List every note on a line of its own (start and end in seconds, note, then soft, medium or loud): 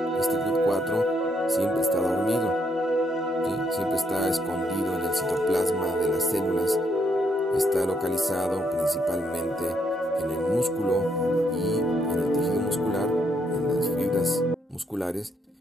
0.00 12.83 E4 medium
0.00 13.83 B4 medium
0.00 9.22 E5 medium
0.00 13.08 F#5 medium
0.06 1.22 B4 loud
1.20 2.37 C#5 loud
2.35 4.05 B4 medium
4.63 6.93 A4 loud
6.91 8.09 G4 loud
8.07 9.24 D5 loud
9.22 14.54 E3 medium
9.22 10.40 C#5 loud
9.68 14.54 B3 medium
9.83 14.54 D4 medium
10.39 11.57 B4 loud
11.55 13.87 A4 loud
13.86 14.54 B4 loud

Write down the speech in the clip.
Este GUT 4 siempre está dormido. Siempre está escondido en el citoplasma de las células. Está localizado principalmente en el músculo y en el tejido muscular, en las fibras musculares